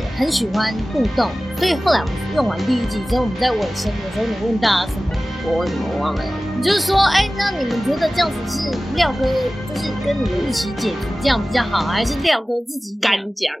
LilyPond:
<<
  \new Staff \with { instrumentName = "Tonewheel organ" } { \time 4/4 \key c \minor \tempo 4 = 117 r4 \tuplet 3/2 { r4 ees''8 c''8 ees''8 c''8 bes'8 g'8 bes'8 } | c''2. r4 | r2 <b' c''>4 bes'16 g'16 f'8 | ees'4 r4 <b' c''>4 bes'16 g'16 f'8 |
<aes f'>4 r8 <b' c''>2 ees''8 | c''8 bes'16 g'8. <aes f'>2 r8 | }
  \new Staff \with { instrumentName = "Steel-string acoustic guitar" } { \time 4/4 \key c \minor <c g c' ees' g' c''>8 <c' ees' g' c''>8 <c g c' ees' g' c''>8 <c' ees' g' c''>8 <c' ees' g' c''>4 <c g c' ees' g' c''>8 <c' ees' g' c''>8 | <c g c' ees' g' c''>8 <c' ees' g' c''>8 <c g c' ees' g' c''>8 <c' ees' g' c''>8 <c' ees' g' c''>4 <g d' g' d''>8 <bes f' bes'>8 | <c ees c' ees' g'>8 <c' ees' g'>8 <c ees c' ees' g'>8 <c' ees' g'>8 <ees c' ees' g'>4 <c ees c' ees' g'>8 <c' ees' g'>8 | <c ees c' ees' g'>8 <c' ees' g'>8 <c ees c' ees' g'>8 <c' ees' g'>8 <ees c' ees' g'>4 <c ees c' ees' g'>8 <bes f' bes'>8 |
<f, c f aes c' g'>8 <f aes c' g'>8 <f, c f aes c' g'>8 <f aes c' g'>8 <f aes c' g'>4 <f, c f aes c' g'>8 <f aes c' g'>8 | <f, c f aes c' g'>8 <f aes c' g'>8 <f, c f aes c' g'>8 <f aes c' g'>8 <f aes c' g'>4 <f, c f aes c' g'>8 <bes ees' g'>8 | }
  \new Staff \with { instrumentName = "Distorted electric guitar" } { \clef bass \time 4/4 \key c \minor <c g c'>8 <c g>8 <c g>8 <c g>8 <c g c'>8 <c g>8 <c g>8 <c g>8 | <c g c'>8 <c g>8 <c g c'>8 <c g>8 <c g>8 <c g c'>8 <g d' g'>8 <bes, f bes>8 | <c g c'>8 <c g>8 <c g>8 <c g>8 <c g c'>8 <c g>8 <c g>8 <c g>8 | <c g c'>8 <c g>8 <c g c'>8 <c g>8 <c g>8 <c g c'>8 <c g>8 <bes, f bes>8 |
<f aes c'>8 <f aes>8 <f aes>8 <f aes>8 <f aes c'>8 <f aes>8 <f aes>8 <f aes>8 | <f aes c'>8 <f aes>8 <f aes c'>8 <f aes>8 <f aes>8 <f aes c'>8 <f aes>8 <ees g bes>8 | }
  \new Staff \with { instrumentName = "Distorted electric guitar" } { \clef bass \time 4/4 \key c \minor <c g c'>8 <c g>8 <c g>8 <c g>8 <c g c'>8 <c g>8 <c g>8 <c g>8 | <c g c'>8 <c g>8 <c g c'>8 <c g>8 <c g>8 <c g c'>8 <g, d g>8 <bes, f bes>8 | <c g c'>8 <c g>8 <c g>8 <c g>8 <c g c'>8 <c g>8 <c g>8 <c g>8 | <c g c'>8 <c g>8 <c g c'>8 <c g>8 <c g>8 <c g c'>8 <c g>8 <bes, f bes>8 |
<f, c f>8 <f, c>8 <f, c>8 <f, c>8 <f, c f>8 <f, c>8 <f, c>8 <f, c>8 | <f, c f>8 <f, c>8 <f, c f>8 <f, c>8 <f, c>8 <f, c f>8 <f, c>8 <ees bes ees'>8 | }
  \new Staff \with { instrumentName = "Fingered electric bass" } { \clef bass \time 4/4 \key c \minor c,4. c,8 ees,2 | g,4. c,8 c,4 g,,8 bes,,8 | c,4. c,8 ees,2 | g,4. c,8 c,4. bes,,8 |
f,,4. f,,8 aes,,2 | c,4. f,,8 f,,4. ees,8 | }
  \new DrumStaff \with { instrumentName = "Drums" } \drummode { \time 4/4 <hho bd>8 hho8 <hho sn>8 <hho bd>16 sn16 <hho bd>16 sn16 hho8 <hho sn>8 hho8 | <hho bd>8 hho8 <hho sn>8 <hho bd>8 <hho bd>8 hho8 <hho sn>8 <hho bd>8 | hho8 hho8 <hho sn>8 <hho bd>8 <hho bd>8 hho8 <hho sn>8 hho8 | <hho bd>8 hho8 <hho sn>8 <hho bd>8 <hho bd>16 sn16 hho8 <hho sn>8 sn16 tomfh16 |
hho8 hho8 <hho sn>8 <hho bd>16 sn16 <hho bd>16 sn16 hho8 <hho sn>8 hho8 | <hho bd>8 hho8 <hho sn>8 <hho bd>16 sn16 <hho bd>16 sn16 hho8 <hho sn>8 <hho bd>8 | }
>>